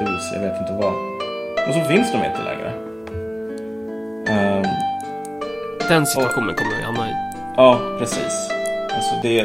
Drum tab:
HH |------|------|xxxxxx|xxxxxx|
SD |------|------|---o--|---o--|
BD |------|------|o--o--|o-----|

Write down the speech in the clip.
hus, jag vet inte vad. Och så finns de inte längre. Ehm, Den situationen kommer vi hamna i. ja, precis. Alltså det,